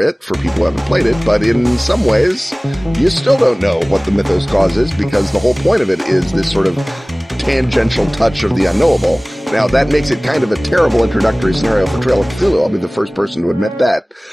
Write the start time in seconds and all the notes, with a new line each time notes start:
0.34 C#2 C#3, kick, ride
0.46 snare
0.56 ride
0.68 kick
0.78 snare, ride
0.89 C#3
0.99 G#1 F#3, snare, ride
1.11 E3, snare
1.21 ride
1.43 E2 C#3, ride
1.54 C#2 C#3, kick
1.65 C#2 B2, snare, open hi-hat
1.77 snare
1.87 ride
2.08 C#3, kick, ride
2.30 ride
2.52 snare, ride
2.64 C#3
2.74 G#1 F#3, ride
2.85 E3
2.95 ride
3.07 ride
3.17 C#3, kick, ride
3.28 C#3, snare
3.38 B2, snare, ride
3.50 kick
3.60 E2, ride
3.72 ride
3.81 C#2 C#3, kick, ride
3.94 snare
4.04 ride
4.16 kick
4.25 snare, ride
4.38 C#3
4.47 G#1 F#3, snare, ride
4.59 E3, snare
4.69 ride
4.91 E2 C#3, ride
5.03 C#2 C#3, kick
5.13 C#2 B2, snare, open hi-hat
5.24 snare
5.35 ride
5.56 C#3, kick, ride
5.77 ride
6.00 snare, ride
6.11 C#3
6.22 G#1 F#3, ride
6.33 E3
6.43 ride
6.55 ride
6.65 C#3, kick, ride
6.77 C#3, snare
6.87 B2, snare, ride
6.98 kick
7.08 E2, ride
7.20 ride
7.30 B1 B2 B3 D4 A4 C#5, kick, ride
7.43 snare
7.52 ride
7.64 kick
7.73 snare, ride
7.85 B2
7.95 F#1 E3, snare, ride
8.07 D3, snare
8.17 ride
8.39 D2 B2, ride
8.51 B1 B2, kick
8.60 B1 A2, snare, open hi-hat
8.72 snare
8.82 ride
9.04 B2, kick, ride
9.25 ride
9.47 snare, ride
9.59 B2
9.69 F#1 E3, ride
9.81 D3
9.91 ride
10.03 ride
10.12 B2, kick, ride
10.24 B2, snare
10.34 A2, snare, ride
10.45 kick
10.55 D2, ride
10.68 ride
10.77 B1 B2, kick, ride
10.89 snare
10.99 ride
11.11 kick
11.20 snare, ride
11.33 B2
11.42 F#1 E3, ride
11.54 D3, kick
11.64 snare, ride
11.86 D2 B2, snare, ride
11.98 B1 B2
12.08 B1 A2, snare, ride
12.21 snare
12.30 kick, ride
12.41 snare
13.39 swell